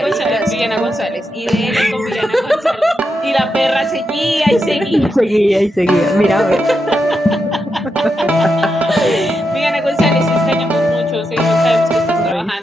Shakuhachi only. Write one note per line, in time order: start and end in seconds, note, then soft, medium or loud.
0.00 0.52 D5 medium
0.51 0.82 E5 medium
0.81 1.26 D5 medium
1.45 1.61 A#4 soft
1.59 2.69 A4 medium
3.03 3.53 E5 medium
3.58 4.16 E5 loud
4.14 4.84 D5 medium
5.90 6.21 D5 loud
6.26 6.56 E5 loud
6.63 6.92 E5 loud
6.94 7.57 D5 loud
8.00 8.29 D5 medium
8.29 8.96 E5 loud
8.94 9.30 D5 medium
9.29 9.99 E5 loud
10.02 10.66 E5 loud
10.72 11.18 D5 loud
11.41 11.88 E5 loud
11.91 12.09 E5 loud
12.07 12.32 F5 loud